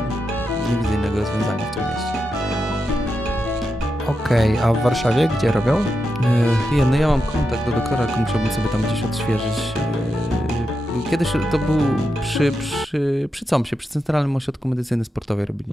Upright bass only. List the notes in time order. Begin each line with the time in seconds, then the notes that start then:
Already playing: A1
0.83 D2
1.39 D2
2.32 G1
2.88 A1
3.81 D2
4.36 D2
5.29 G1
5.85 A1
6.78 D2
7.34 D2
8.26 G1
8.82 A1
9.75 D2
10.30 D2
11.23 G1
11.79 A1
12.71 D2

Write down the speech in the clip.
Nie, nie widzę innego rozwiązania w tym mieście. Okej, a w Warszawie gdzie robią? E, Jedno, ja mam kontakt do doktora, tylko musiałbym sobie tam gdzieś odświeżyć. E, Kiedyś to był przy, przy, przy COMSie, przy Centralnym Ośrodku Medycyny Sportowej robili.